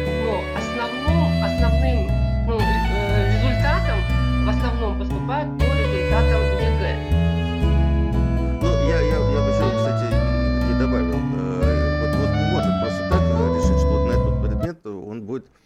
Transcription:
0.00 0.63 D2 medium
0.00 0.33 B4 medium
0.05 0.54 D3 medium
0.05 0.54 A3 medium
0.05 0.54 D4 medium
0.05 0.55 F#4 medium
0.32 0.58 C#5 medium
0.56 1.04 D3 medium
0.56 1.05 A3 medium
0.56 1.05 D4 medium
0.56 1.05 F#4 medium
0.56 0.81 D5 medium
0.82 1.09 D5 medium
1.07 1.43 E2 medium
1.07 1.58 E2 medium
1.07 2.33 E5 loud
1.58 2.00 C#2 medium
1.58 2.06 F#2 medium
2.08 2.51 B1 medium
2.08 2.56 G#2 medium
2.59 2.94 A1 medium
2.59 3.54 A2 medium
2.59 2.86 A5 loud
2.85 3.36 F#5 medium
3.09 3.51 G#1 medium
3.09 3.56 G#2 medium
3.35 3.86 E5 medium
3.59 4.01 A1 medium
3.59 4.07 A2 medium
3.85 4.85 D5 medium
4.08 5.15 B1 medium
4.08 4.59 B2 medium
4.60 5.07 B2 medium
5.10 5.58 C#3 medium
5.59 5.95 D2 medium
5.59 6.55 D3 medium
5.59 5.85 C#5 loud
5.84 6.60 B4 loud
6.09 6.52 C#2 medium
6.09 6.58 A3 medium
6.09 6.58 D4 medium
6.09 6.59 F#4 medium
6.59 7.03 D2 medium
6.59 7.08 D3 medium
6.59 7.08 A3 medium
6.59 7.08 D4 medium
6.59 7.09 F#4 medium
6.59 6.87 A4 medium
6.85 8.11 G#4 medium
7.11 7.46 E2 medium
7.11 8.06 E2 medium
7.60 8.04 C#2 medium
7.60 8.08 E3 medium
7.60 8.09 G#3 medium
7.60 8.09 B3 medium
7.60 8.09 E4 medium
8.11 8.54 B1 medium
8.11 8.36 E3 medium
8.11 8.36 G#3 medium
8.11 8.36 B3 medium
8.11 8.36 E4 medium
8.37 8.61 B3 soft
8.37 8.61 E4 medium
8.61 9.68 A1 medium
8.61 9.56 A2 medium
8.61 8.89 C#5 medium
8.87 9.38 B4 medium
9.11 9.59 G#2 medium
9.36 9.61 C#5 medium
9.60 10.09 A2 medium
9.60 9.70 F#4 medium
9.60 9.69 A4 medium
9.60 9.88 C#5 medium
9.86 10.11 E5 loud
10.11 11.18 B1 medium
10.11 10.60 B2 medium
10.11 11.33 D5 medium
10.61 11.09 B2 medium
11.12 11.60 C#3 medium
11.61 12.68 D2 medium
11.61 12.58 D3 medium
11.61 12.36 D5 medium
12.13 12.60 G#2 medium
12.35 12.62 F#5 medium
12.60 13.10 F#2 medium
12.60 12.87 E5 loud
12.86 13.10 D5 medium
13.11 13.47 E2 medium
13.11 13.62 E2 medium
13.11 13.18 F#4 medium
13.11 13.17 A4 medium
13.11 13.35 C#5 medium
13.36 14.33 B4 medium
13.62 14.05 C#2 medium
13.62 14.10 F#2 medium
14.13 14.55 B1 medium
14.13 14.60 G#2 medium
14.61 14.66 A1 medium
14.61 14.66 A2 medium
14.61 14.66 E5 medium

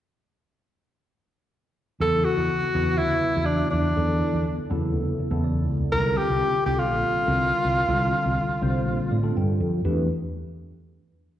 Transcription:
2.00 2.23 E2 medium
2.00 2.68 C#3 medium
2.00 2.68 F#3 medium
2.00 2.68 B3 medium
2.00 2.68 E4 medium
2.00 2.69 A4 medium
2.00 2.26 A4 medium
2.25 2.99 F#4 medium
2.37 2.49 E2 medium
2.63 muted fretless electric bass stroke soft
2.73 3.00 E2 medium
2.73 3.30 C#3 medium
2.73 3.30 F#3 medium
2.73 3.31 B3 medium
2.73 3.31 E4 medium
2.73 3.31 B4 medium
2.97 3.11 D2 medium
2.97 3.47 E4 medium
3.24 muted fretless electric bass stroke soft
3.35 3.59 E2 medium
3.35 3.92 C#3 medium
3.35 3.92 F#3 medium
3.35 3.92 B3 medium
3.35 3.92 E4 medium
3.35 3.92 F#4 medium
3.45 3.70 D4 medium
3.70 3.96 E2 medium
3.70 4.66 D4 medium
3.95 4.21 E2 medium
3.95 4.64 D3 medium
3.95 4.64 F#3 medium
3.95 4.64 B3 medium
3.95 4.64 E4 medium
3.95 4.64 A4 medium
4.33 4.45 E2 medium
4.58 muted fretless electric bass stroke soft
4.70 4.94 E2 medium
4.70 5.27 C#3 medium
4.70 5.27 F#3 medium
4.70 5.27 B3 medium
4.70 5.27 E4 medium
4.70 5.27 A4 medium
4.94 5.06 D2 medium
5.20 muted fretless electric bass stroke soft
5.30 5.69 E2 medium
5.30 5.88 C#3 medium
5.30 5.88 F#3 medium
5.30 5.88 B3 medium
5.30 5.88 E4 medium
5.30 5.88 A4 medium
5.44 5.90 D5 medium
5.69 5.92 C#2 medium
5.92 6.16 C2 medium
5.92 6.61 D3 medium
5.92 6.61 G3 medium
5.92 6.61 C4 medium
5.92 6.61 F4 medium
5.92 6.61 A4 medium
5.92 6.19 A#4 medium
6.17 6.65 G4 medium
6.30 6.42 C2 medium
6.53 muted fretless electric bass stroke soft
6.66 6.91 C2 medium
6.66 7.23 D3 medium
6.66 7.23 G3 medium
6.66 7.23 C4 medium
6.66 7.23 F4 medium
6.66 6.80 G4 medium
6.66 7.23 A4 medium
6.79 9.35 F4 medium
6.91 7.03 A#1 medium
7.15 muted fretless electric bass stroke soft
7.26 7.51 C2 medium
7.26 7.83 D3 medium
7.26 7.83 G3 medium
7.26 7.84 C4 medium
7.26 7.84 F4 medium
7.26 7.84 A#4 medium
7.65 7.88 C2 medium
7.88 8.12 C2 medium
7.88 8.56 D3 medium
7.88 8.56 G3 medium
7.88 8.56 C4 medium
7.88 8.56 F4 medium
7.88 8.56 A4 loud
8.26 8.37 C2 medium
8.49 muted fretless electric bass stroke soft
8.61 8.87 C2 medium
8.61 9.18 D3 medium
8.61 9.18 G3 medium
8.61 9.18 C4 medium
8.61 9.18 F4 medium
8.61 9.18 C5 loud
8.87 8.98 A#1 medium
9.11 9.33 A2 medium
9.11 9.34 D5 medium
9.23 9.79 D3 medium
9.23 9.79 G3 medium
9.23 9.79 C4 medium
9.23 9.79 F4 medium
9.23 9.79 A4 medium
9.37 9.58 G2 medium
9.37 9.81 G5 medium
9.60 9.82 F2 medium
9.85 10.07 E2 medium
9.85 10.07 E3 medium
9.85 10.07 A3 medium
9.85 10.07 D4 medium
9.85 10.07 G4 medium
9.85 10.07 B4 medium

